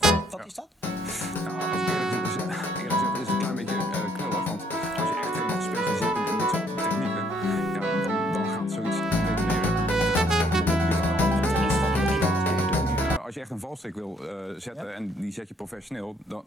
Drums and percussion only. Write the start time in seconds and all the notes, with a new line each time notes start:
0.04 pandeiro
0.83 pandeiro
0.97 pandeiro
1.09 pandeiro
1.21 pandeiro
1.35 pandeiro
1.49 pandeiro
1.61 pandeiro
1.73 pandeiro
1.87 pandeiro
2.01 pandeiro
2.13 pandeiro
2.25 pandeiro
2.39 pandeiro
2.53 pandeiro
2.64 pandeiro
2.76 pandeiro
2.90 pandeiro
3.04 pandeiro
3.15 pandeiro
3.28 pandeiro
3.43 pandeiro
3.56 pandeiro
3.68 pandeiro
3.80 pandeiro
3.94 pandeiro
4.08 pandeiro
4.19 pandeiro
4.32 pandeiro
4.46 pandeiro
4.59 pandeiro
4.70 pandeiro
4.83 pandeiro
4.98 pandeiro
5.12 pandeiro
5.23 pandeiro
5.35 pandeiro
5.49 pandeiro
5.64 pandeiro
5.75 pandeiro
5.87 pandeiro
6.02 pandeiro
6.15 pandeiro
6.27 pandeiro
6.40 pandeiro
6.54 pandeiro
6.67 pandeiro
6.78 pandeiro
6.91 pandeiro
9.12 pandeiro
9.26 pandeiro
9.37 pandeiro
9.50 pandeiro
9.64 pandeiro
9.77 pandeiro
9.88 pandeiro
10.01 pandeiro
10.15 pandeiro
10.29 pandeiro
10.40 pandeiro
10.52 pandeiro
10.67 pandeiro
10.80 pandeiro
10.91 pandeiro
11.03 pandeiro
11.19 pandeiro
11.31 pandeiro
11.43 pandeiro
11.56 pandeiro
11.70 pandeiro
11.84 pandeiro
11.95 pandeiro
12.08 pandeiro
12.22 pandeiro
12.35 pandeiro
12.46 pandeiro
12.58 pandeiro
12.73 pandeiro
12.86 pandeiro
12.98 pandeiro
13.10 pandeiro